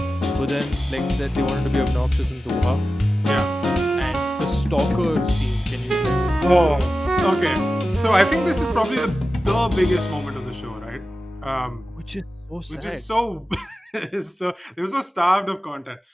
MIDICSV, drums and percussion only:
0, 0, Header, 1, 2, 480
1, 0, Start_track
1, 0, Tempo, 379747
1, 914, Time_signature, 3, 2, 24, 8
1, 18872, End_track
2, 0, Start_track
2, 0, Title_t, "Drums"
2, 275, Note_on_c, 9, 38, 64
2, 401, Note_off_c, 9, 38, 0
2, 435, Note_on_c, 9, 44, 55
2, 562, Note_off_c, 9, 44, 0
2, 598, Note_on_c, 9, 38, 60
2, 725, Note_off_c, 9, 38, 0
2, 756, Note_on_c, 9, 38, 79
2, 882, Note_off_c, 9, 38, 0
2, 915, Note_on_c, 9, 49, 71
2, 917, Note_on_c, 9, 36, 71
2, 1041, Note_off_c, 9, 49, 0
2, 1043, Note_off_c, 9, 36, 0
2, 1386, Note_on_c, 9, 44, 65
2, 1386, Note_on_c, 9, 51, 72
2, 1513, Note_off_c, 9, 44, 0
2, 1513, Note_off_c, 9, 51, 0
2, 1705, Note_on_c, 9, 51, 47
2, 1711, Note_on_c, 9, 36, 61
2, 1831, Note_off_c, 9, 51, 0
2, 1837, Note_off_c, 9, 36, 0
2, 1873, Note_on_c, 9, 44, 64
2, 1873, Note_on_c, 9, 51, 73
2, 2000, Note_off_c, 9, 44, 0
2, 2000, Note_off_c, 9, 51, 0
2, 2194, Note_on_c, 9, 51, 45
2, 2320, Note_off_c, 9, 51, 0
2, 2357, Note_on_c, 9, 51, 59
2, 2483, Note_off_c, 9, 51, 0
2, 2673, Note_on_c, 9, 36, 58
2, 2677, Note_on_c, 9, 51, 74
2, 2799, Note_off_c, 9, 36, 0
2, 2803, Note_off_c, 9, 51, 0
2, 2839, Note_on_c, 9, 44, 50
2, 2966, Note_off_c, 9, 44, 0
2, 3149, Note_on_c, 9, 51, 49
2, 3276, Note_off_c, 9, 51, 0
2, 3320, Note_on_c, 9, 51, 69
2, 3446, Note_off_c, 9, 51, 0
2, 3789, Note_on_c, 9, 51, 59
2, 3915, Note_off_c, 9, 51, 0
2, 4103, Note_on_c, 9, 38, 54
2, 4229, Note_off_c, 9, 38, 0
2, 4270, Note_on_c, 9, 44, 59
2, 4270, Note_on_c, 9, 51, 66
2, 4397, Note_off_c, 9, 44, 0
2, 4397, Note_off_c, 9, 51, 0
2, 4588, Note_on_c, 9, 51, 48
2, 4589, Note_on_c, 9, 38, 55
2, 4714, Note_off_c, 9, 51, 0
2, 4715, Note_off_c, 9, 38, 0
2, 4750, Note_on_c, 9, 44, 61
2, 4750, Note_on_c, 9, 51, 74
2, 4751, Note_on_c, 9, 38, 41
2, 4877, Note_off_c, 9, 44, 0
2, 4877, Note_off_c, 9, 51, 0
2, 4878, Note_off_c, 9, 38, 0
2, 5069, Note_on_c, 9, 36, 59
2, 5196, Note_off_c, 9, 36, 0
2, 5239, Note_on_c, 9, 51, 58
2, 5366, Note_off_c, 9, 51, 0
2, 5552, Note_on_c, 9, 38, 44
2, 5679, Note_off_c, 9, 38, 0
2, 5715, Note_on_c, 9, 44, 62
2, 5716, Note_on_c, 9, 48, 47
2, 5841, Note_off_c, 9, 44, 0
2, 5842, Note_off_c, 9, 48, 0
2, 5880, Note_on_c, 9, 48, 55
2, 6006, Note_off_c, 9, 48, 0
2, 6036, Note_on_c, 9, 38, 77
2, 6163, Note_off_c, 9, 38, 0
2, 6200, Note_on_c, 9, 48, 72
2, 6326, Note_off_c, 9, 48, 0
2, 6365, Note_on_c, 9, 48, 70
2, 6491, Note_off_c, 9, 48, 0
2, 6525, Note_on_c, 9, 48, 90
2, 6651, Note_off_c, 9, 48, 0
2, 6678, Note_on_c, 9, 36, 73
2, 6679, Note_on_c, 9, 49, 73
2, 6805, Note_off_c, 9, 36, 0
2, 6805, Note_off_c, 9, 49, 0
2, 7154, Note_on_c, 9, 44, 52
2, 7154, Note_on_c, 9, 51, 73
2, 7281, Note_off_c, 9, 44, 0
2, 7281, Note_off_c, 9, 51, 0
2, 7473, Note_on_c, 9, 51, 50
2, 7474, Note_on_c, 9, 38, 41
2, 7599, Note_off_c, 9, 51, 0
2, 7600, Note_off_c, 9, 38, 0
2, 7641, Note_on_c, 9, 44, 66
2, 7641, Note_on_c, 9, 51, 67
2, 7768, Note_off_c, 9, 44, 0
2, 7768, Note_off_c, 9, 51, 0
2, 7950, Note_on_c, 9, 36, 51
2, 8076, Note_off_c, 9, 36, 0
2, 8115, Note_on_c, 9, 51, 61
2, 8242, Note_off_c, 9, 51, 0
2, 8601, Note_on_c, 9, 44, 58
2, 8601, Note_on_c, 9, 51, 66
2, 8727, Note_off_c, 9, 44, 0
2, 8727, Note_off_c, 9, 51, 0
2, 8909, Note_on_c, 9, 36, 45
2, 9035, Note_off_c, 9, 36, 0
2, 9079, Note_on_c, 9, 44, 61
2, 9079, Note_on_c, 9, 51, 70
2, 9205, Note_off_c, 9, 44, 0
2, 9205, Note_off_c, 9, 51, 0
2, 9238, Note_on_c, 9, 38, 29
2, 9364, Note_off_c, 9, 38, 0
2, 9386, Note_on_c, 9, 51, 44
2, 9396, Note_on_c, 9, 38, 44
2, 9512, Note_off_c, 9, 51, 0
2, 9523, Note_off_c, 9, 38, 0
2, 9554, Note_on_c, 9, 51, 57
2, 9681, Note_off_c, 9, 51, 0
2, 9864, Note_on_c, 9, 51, 67
2, 9991, Note_off_c, 9, 51, 0
2, 10036, Note_on_c, 9, 44, 50
2, 10162, Note_off_c, 9, 44, 0
2, 10201, Note_on_c, 9, 38, 29
2, 10327, Note_off_c, 9, 38, 0
2, 10351, Note_on_c, 9, 51, 46
2, 10359, Note_on_c, 9, 38, 44
2, 10477, Note_off_c, 9, 51, 0
2, 10486, Note_off_c, 9, 38, 0
2, 10516, Note_on_c, 9, 44, 53
2, 10516, Note_on_c, 9, 51, 67
2, 10643, Note_off_c, 9, 44, 0
2, 10643, Note_off_c, 9, 51, 0
2, 10831, Note_on_c, 9, 36, 59
2, 10833, Note_on_c, 9, 51, 44
2, 10957, Note_off_c, 9, 36, 0
2, 10960, Note_off_c, 9, 51, 0
2, 11164, Note_on_c, 9, 38, 51
2, 11291, Note_off_c, 9, 38, 0
2, 11324, Note_on_c, 9, 38, 63
2, 11451, Note_off_c, 9, 38, 0
2, 11478, Note_on_c, 9, 47, 59
2, 11604, Note_off_c, 9, 47, 0
2, 11643, Note_on_c, 9, 47, 65
2, 11770, Note_off_c, 9, 47, 0
2, 11808, Note_on_c, 9, 43, 82
2, 11935, Note_off_c, 9, 43, 0
2, 11963, Note_on_c, 9, 44, 52
2, 11964, Note_on_c, 9, 38, 56
2, 12089, Note_off_c, 9, 44, 0
2, 12090, Note_off_c, 9, 38, 0
2, 12277, Note_on_c, 9, 36, 67
2, 12278, Note_on_c, 9, 49, 69
2, 12403, Note_off_c, 9, 36, 0
2, 12405, Note_off_c, 9, 49, 0
2, 12443, Note_on_c, 9, 36, 51
2, 12445, Note_on_c, 9, 49, 58
2, 12569, Note_off_c, 9, 36, 0
2, 12571, Note_off_c, 9, 49, 0
2, 18872, End_track
0, 0, End_of_file